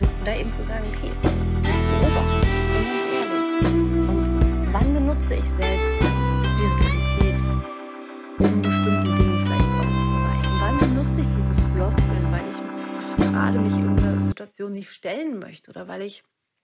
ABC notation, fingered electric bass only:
X:1
M:12/8
L:1/8
Q:3/8=50
K:Clyd
V:1 name="Fingered electric bass" clef=bass
E,,,3 E,,,3 E,,, z2 B,,,3 | C,,3 C,,3 C,, z2 G,,3 | C,,3 C,,3 C,, z2 G,,3 |]